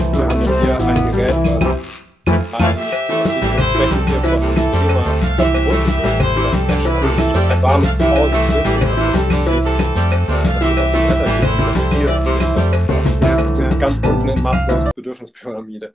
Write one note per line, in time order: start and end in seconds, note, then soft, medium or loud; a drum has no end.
0.00 0.73 C2 loud
0.00 0.12 E3 medium
0.00 0.10 A3 medium
0.00 0.12 E4 medium
0.00 0.10 A4 medium
0.00 0.11 C5 medium
0.13 0.31 G2 medium
0.13 0.40 E3 medium
0.13 0.30 G3 medium
0.13 0.40 E4 medium
0.13 0.40 E5 medium
0.13 high bongo soft
0.13 high conga medium
0.13 short guiro medium
0.13 maracas medium
0.30 0.47 A2 medium
0.30 0.47 A3 loud
0.30 high bongo medium
0.30 high conga soft
0.30 long guiro medium
0.30 claves medium
0.30 maracas medium
0.46 0.78 C3 medium
0.46 0.73 G3 medium
0.46 0.78 C4 loud
0.46 0.73 G4 medium
0.46 0.74 A4 medium
0.46 high conga soft
0.46 maracas soft
0.63 high bongo medium
0.63 high conga medium
0.63 short guiro medium
0.63 maracas soft
0.79 1.25 A1 medium
0.79 1.13 B2 medium
0.79 1.06 E3 medium
0.79 1.12 B3 loud
0.79 1.06 E4 medium
0.79 1.06 E5 medium
0.79 high conga soft
0.79 short guiro medium
0.79 maracas medium
0.95 high bongo medium
0.95 high conga soft
0.95 low conga medium
0.95 long guiro medium
0.95 claves medium
0.95 maracas medium
1.12 1.28 G2 medium
1.12 1.26 G3 medium
1.12 1.28 G3 medium
1.12 1.26 G4 medium
1.12 1.26 A4 medium
1.12 high conga soft
1.12 maracas soft
1.28 1.59 C2 medium
1.28 1.56 E3 medium
1.28 1.60 E3 medium
1.28 1.56 E4 medium
1.28 1.60 E4 medium
1.28 1.56 E5 medium
1.28 high bongo medium
1.28 low bongo medium
1.28 high conga soft
1.28 short guiro medium
1.28 maracas soft
1.44 high conga medium
1.44 short guiro medium
1.44 claves medium
1.44 maracas medium
1.61 1.73 C2 medium
1.61 1.70 C3 loud
1.61 1.70 E3 loud
1.61 1.70 G3 medium
1.61 1.72 C4 loud
1.61 1.72 E4 medium
1.61 1.72 G4 medium
1.61 low bongo medium
1.61 high conga loud
1.61 long guiro loud
1.61 claves loud
1.61 maracas medium
2.27 2.39 F2 medium
2.27 2.35 E3 loud
2.27 2.35 F3 medium
2.27 2.35 A3 loud
2.27 2.38 E4 loud
2.27 2.38 F4 loud
2.27 2.38 A4 loud
2.27 low bongo loud
2.27 high conga loud
2.27 long guiro medium
2.27 claves medium
2.27 maracas loud
2.59 2.72 F2 loud
2.59 2.68 E3 loud
2.59 2.68 F3 medium
2.59 2.68 A3 loud
2.59 2.70 E4 medium
2.59 2.70 F4 medium
2.59 2.70 A4 medium
2.59 2.68 A4 medium
2.59 2.68 F5 loud
2.59 low bongo medium
2.59 high conga medium
2.59 long guiro loud
2.59 claves medium
2.59 maracas medium
2.77 3.22 G4 medium
2.77 3.22 E5 loud
2.92 cowbell loud
2.92 high conga soft
2.92 long guiro medium
2.92 claves medium
2.92 maracas medium
3.09 3.36 E3 medium
3.09 3.27 A3 medium
3.09 3.36 E4 medium
3.09 3.36 E5 medium
3.09 high conga soft
3.09 maracas soft
3.25 3.57 G4 medium
3.25 3.57 E5 loud
3.25 cowbell medium
3.25 high conga medium
3.25 short guiro medium
3.25 maracas medium
3.41 3.87 A1 loud
3.41 3.59 E3 medium
3.41 3.69 G3 medium
3.41 3.69 G4 medium
3.41 3.69 A4 medium
3.41 cowbell medium
3.41 high conga soft
3.41 short guiro medium
3.41 maracas soft
3.58 3.89 E4 loud
3.58 3.89 C5 loud
3.58 cowbell loud
3.58 high conga soft
3.58 low conga medium
3.58 long guiro medium
3.58 claves medium
3.58 maracas medium
3.74 3.92 C3 medium
3.74 3.88 E3 medium
3.74 3.88 E4 medium
3.74 3.88 E5 medium
3.74 high conga soft
3.74 maracas soft
3.91 4.67 C2 medium
3.91 4.18 G3 medium
3.91 4.24 C4 medium
3.91 4.18 G4 medium
3.91 4.18 A4 medium
3.91 4.24 A4 loud
3.91 cowbell medium
3.91 high conga medium
3.91 short guiro medium
3.91 maracas medium
4.07 4.25 D3 medium
4.07 cowbell medium
4.07 high conga medium
4.07 short guiro medium
4.07 claves medium
4.07 maracas soft
4.23 4.51 E3 medium
4.23 4.51 E4 medium
4.23 4.33 E4 medium
4.23 4.32 B4 loud
4.23 4.51 E5 medium
4.23 cowbell loud
4.23 long guiro medium
4.23 maracas medium
4.40 4.58 C3 medium
4.40 5.19 C4 medium
4.40 5.18 A4 medium
4.40 high conga soft
4.40 maracas soft
4.56 4.70 E3 medium
4.56 4.70 E4 medium
4.56 4.70 E5 medium
4.56 cowbell medium
4.56 high conga medium
4.56 short guiro medium
4.56 claves medium
4.56 maracas medium
4.72 5.03 F2 loud
4.72 4.90 G3 medium
4.72 4.99 A3 medium
4.72 4.99 A4 medium
4.72 5.00 C5 medium
4.72 short guiro medium
4.72 maracas soft
4.89 cowbell loud
4.89 high conga soft
4.89 long guiro medium
4.89 claves medium
4.89 maracas medium
5.05 5.21 D2 medium
5.05 5.23 C3 medium
5.05 5.32 A3 medium
5.05 5.32 A4 medium
5.05 5.32 C5 medium
5.05 high conga soft
5.05 maracas soft
5.22 5.98 C2 medium
5.22 5.39 A4 medium
5.22 5.38 F5 loud
5.22 cowbell medium
5.22 high conga medium
5.22 short guiro medium
5.22 maracas medium
5.38 5.47 C3 medium
5.38 5.65 E3 medium
5.38 5.65 E4 medium
5.38 5.87 G4 medium
5.38 5.65 E5 medium
5.38 5.87 E5 loud
5.38 high conga medium
5.38 short guiro medium
5.38 maracas soft
5.54 cowbell loud
5.54 high conga soft
5.54 long guiro medium
5.54 claves medium
5.54 maracas medium
5.70 5.97 E3 medium
5.70 5.88 A3 medium
5.70 5.98 E4 loud
5.70 5.98 E5 medium
5.70 high conga soft
5.70 maracas soft
5.87 6.18 G4 medium
5.87 6.18 E5 loud
5.87 cowbell medium
5.87 high conga loud
5.87 short guiro medium
5.87 maracas medium
6.03 6.49 A1 loud
6.03 6.21 E3 medium
6.03 6.30 G3 medium
6.03 6.30 G4 medium
6.03 6.31 A4 medium
6.03 cowbell medium
6.03 high conga soft
6.03 short guiro medium
6.03 maracas soft
6.20 6.51 E4 medium
6.20 6.51 C5 loud
6.20 cowbell loud
6.20 high conga soft
6.20 low conga medium
6.20 long guiro medium
6.20 claves medium
6.20 maracas medium
6.36 6.54 C3 medium
6.36 6.50 E3 medium
6.36 6.50 E4 medium
6.36 6.50 E5 medium
6.36 high conga soft
6.36 maracas soft
6.53 7.29 C2 loud
6.53 6.79 G3 medium
6.53 6.84 C4 medium
6.53 6.80 G4 medium
6.53 6.80 A4 medium
6.53 6.83 A4 medium
6.53 cowbell medium
6.53 high conga medium
6.53 short guiro medium
6.53 maracas medium
6.69 6.86 D3 medium
6.69 cowbell medium
6.69 high conga medium
6.69 short guiro medium
6.69 claves medium
6.69 maracas soft
6.85 7.12 E3 medium
6.85 7.12 E4 medium
6.85 7.02 E4 medium
6.85 7.02 B4 loud
6.85 7.12 E5 medium
6.85 cowbell loud
6.85 long guiro medium
6.85 maracas medium
7.02 7.19 C3 medium
7.02 7.57 C4 medium
7.02 7.57 A4 loud
7.02 high conga soft
7.02 maracas soft
7.18 7.31 E3 medium
7.18 7.31 E4 medium
7.18 7.32 E5 medium
7.18 cowbell medium
7.18 high conga loud
7.18 short guiro medium
7.18 claves medium
7.18 maracas medium
7.34 7.80 F2 loud
7.34 7.52 G3 medium
7.34 7.61 A3 medium
7.34 7.61 A4 medium
7.34 7.61 C5 medium
7.34 short guiro medium
7.34 maracas soft
7.50 cowbell loud
7.50 high conga soft
7.50 long guiro medium
7.50 claves medium
7.50 maracas medium
7.66 7.84 C3 medium
7.66 7.93 A3 medium
7.66 7.94 A4 medium
7.66 7.94 C5 medium
7.66 high conga soft
7.66 maracas soft
7.83 8.59 C2 loud
7.83 7.92 A4 medium
7.83 7.91 F5 medium
7.83 cowbell medium
7.83 high conga medium
7.83 short guiro medium
7.83 maracas medium
7.99 8.08 C3 medium
7.99 8.26 E3 medium
7.99 8.27 E4 medium
7.99 8.46 G4 medium
7.99 8.45 E5 loud
7.99 8.27 E5 medium
7.99 high conga medium
7.99 short guiro medium
7.99 maracas soft
8.16 cowbell loud
8.16 high conga soft
8.16 long guiro medium
8.16 claves medium
8.16 maracas medium
8.32 8.59 E3 medium
8.32 8.50 A3 medium
8.32 8.59 E4 medium
8.32 8.59 E5 medium
8.32 high conga soft
8.32 maracas soft
8.49 8.73 G4 medium
8.49 8.73 E5 loud
8.49 cowbell medium
8.49 high conga medium
8.49 short guiro medium
8.49 maracas medium
8.65 9.10 A1 loud
8.65 8.82 E3 medium
8.65 8.91 G3 medium
8.65 8.92 G4 medium
8.65 8.92 A4 medium
8.65 cowbell medium
8.65 high conga soft
8.65 short guiro medium
8.65 maracas soft
8.76 8.82 D5 medium
8.81 9.15 E4 medium
8.81 9.14 C5 loud
8.81 cowbell loud
8.81 high conga soft
8.81 low conga medium
8.81 long guiro medium
8.81 claves medium
8.81 maracas medium
8.97 9.15 C3 medium
8.97 9.11 E3 medium
8.97 9.11 E4 medium
8.97 9.11 E5 medium
8.97 high conga soft
8.97 maracas soft
9.13 9.90 C2 loud
9.13 9.40 G3 medium
9.13 9.47 C4 medium
9.13 9.40 G4 medium
9.13 9.41 A4 medium
9.13 9.47 A4 medium
9.13 cowbell medium
9.13 high conga medium
9.13 short guiro medium
9.13 maracas medium
9.30 9.47 D3 medium
9.30 cowbell medium
9.30 high conga medium
9.30 short guiro medium
9.30 claves medium
9.30 maracas soft
9.46 9.73 E3 medium
9.46 9.73 E4 medium
9.46 9.55 E4 medium
9.46 9.55 B4 loud
9.46 9.74 E5 medium
9.46 cowbell loud
9.46 long guiro medium
9.46 maracas medium
9.63 9.80 C3 medium
9.63 10.41 C4 medium
9.63 10.41 A4 medium
9.63 high conga soft
9.63 maracas soft
9.79 9.92 E3 medium
9.79 9.93 E4 medium
9.79 9.93 E5 medium
9.79 cowbell medium
9.79 high conga loud
9.79 short guiro medium
9.79 claves medium
9.79 maracas medium
9.95 10.26 F2 loud
9.95 10.13 G3 medium
9.95 10.22 A3 medium
9.95 10.22 A4 medium
9.95 10.23 C5 medium
9.95 short guiro medium
9.95 maracas soft
10.12 cowbell loud
10.12 high conga soft
10.12 long guiro medium
10.12 claves medium
10.12 maracas medium
10.28 10.43 D2 medium
10.28 10.46 C3 medium
10.28 10.55 A3 medium
10.28 10.55 A4 medium
10.28 10.55 C5 medium
10.28 high conga soft
10.28 maracas soft
10.44 11.20 C2 loud
10.44 10.62 A4 medium
10.44 10.61 F5 medium
10.44 cowbell medium
10.44 high conga medium
10.44 short guiro medium
10.44 maracas medium
10.61 10.70 C3 medium
10.61 10.88 E3 medium
10.61 10.88 E4 medium
10.61 11.07 G4 medium
10.61 10.88 E5 loud
10.61 11.07 E5 loud
10.61 short guiro medium
10.61 maracas soft
10.77 cowbell loud
10.77 high conga soft
10.77 long guiro medium
10.77 claves medium
10.77 maracas medium
10.93 11.20 E3 loud
10.93 11.11 A3 medium
10.93 11.20 E4 loud
10.93 11.21 E5 medium
10.93 high conga soft
10.93 maracas soft
11.10 11.41 G4 medium
11.10 11.41 E5 loud
11.10 cowbell medium
11.10 high conga loud
11.10 short guiro medium
11.10 maracas medium
11.26 11.72 A1 loud
11.26 11.43 E3 medium
11.26 11.53 G3 medium
11.26 11.53 G4 medium
11.26 11.53 A4 medium
11.26 cowbell medium
11.26 high conga soft
11.26 short guiro medium
11.26 maracas soft
11.42 11.74 E4 medium
11.42 11.73 C5 loud
11.42 cowbell loud
11.42 high conga soft
11.42 low conga medium
11.42 long guiro medium
11.42 claves medium
11.42 maracas medium
11.58 11.77 C3 medium
11.58 11.72 E3 medium
11.58 11.72 E4 medium
11.58 11.72 E5 medium
11.58 high conga soft
11.58 low conga medium
11.58 maracas soft
11.75 12.51 C2 loud
11.75 12.02 G3 medium
11.75 12.06 E4 medium
11.75 12.02 G4 medium
11.75 12.02 A4 medium
11.75 12.06 C5 medium
11.75 cowbell medium
11.75 high conga medium
11.75 short guiro medium
11.75 maracas medium
11.91 12.09 D3 medium
11.91 cowbell medium
11.91 high conga medium
11.91 short guiro medium
11.91 claves medium
11.91 maracas soft
12.07 12.34 E3 medium
12.07 12.34 E4 medium
12.07 12.16 G4 medium
12.07 12.15 D5 loud
12.07 12.35 E5 medium
12.07 cowbell loud
12.07 high conga soft
12.07 long guiro medium
12.07 maracas medium
12.24 12.41 C3 medium
12.24 12.55 E4 medium
12.24 12.55 C5 medium
12.24 high conga soft
12.24 maracas soft
12.40 12.54 E3 medium
12.40 12.54 E4 medium
12.40 12.54 E5 medium
12.40 cowbell medium
12.40 high conga medium
12.40 short guiro medium
12.40 claves medium
12.40 maracas medium
12.56 12.87 F2 loud
12.56 12.74 G3 medium
12.56 12.83 A3 medium
12.56 12.83 A4 medium
12.56 12.84 C5 medium
12.56 high conga medium
12.56 short guiro medium
12.56 maracas soft
12.73 cowbell loud
12.73 long guiro medium
12.73 claves medium
12.73 maracas medium
12.89 13.05 D2 medium
12.89 13.06 C3 medium
12.89 13.16 A3 medium
12.89 13.16 A4 medium
12.89 13.16 C5 medium
12.89 high bongo loud
12.89 low conga medium
12.89 maracas soft
13.05 13.82 C2 medium
13.05 cowbell medium
13.05 low bongo loud
13.05 low conga medium
13.05 short guiro medium
13.05 maracas medium
13.22 13.31 C3 medium
13.22 13.35 E3 medium
13.22 13.35 E4 medium
13.22 13.35 E5 medium
13.22 low bongo medium
13.22 low conga loud
13.22 short guiro medium
13.22 maracas soft
13.38 13.84 D3 medium
13.38 13.85 E3 soft
13.38 13.85 A3 medium
13.38 cowbell loud
13.38 claves medium
13.38 maracas medium
13.55 high conga soft
13.55 maracas soft
13.71 cowbell medium
13.71 high conga medium
13.71 maracas medium
13.87 14.33 A1 loud
13.87 cowbell medium
13.87 high conga soft
13.87 maracas soft
14.03 14.25 C3 medium
14.03 14.26 G3 soft
14.03 14.26 B3 medium
14.03 14.49 A5 medium
14.03 cowbell loud
14.03 high conga soft
14.03 low conga medium
14.03 claves medium
14.03 maracas medium
14.20 maracas soft
14.36 14.91 C2 loud
14.36 cowbell medium
14.36 high conga medium
14.36 maracas medium
14.52 14.68 F5 medium
14.52 cowbell medium
14.52 high conga medium
14.52 claves medium
14.52 maracas soft
14.69 14.91 D3 medium
14.69 14.91 E3 soft
14.69 14.91 A3 medium
14.69 14.85 E5 medium
14.69 cowbell loud
14.69 high conga soft
14.69 maracas medium
14.85 14.91 D5 medium
14.85 high conga soft
14.85 maracas soft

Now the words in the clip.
Wir mhm. haben ja hier ein Gerät, was ein, oder wir, wir, sprechen hier von einem Thema, was ein Grundbedürfnis von Menschen adressiert. Mhm. Ein warmes Zuhause. Du willst nicht, dass das irgendwie, äh, dass das auf die Bretter geht und du dann frierst im Winter. Ja, ja, ja. ganz unten in Maslows Bedürfnispyramide.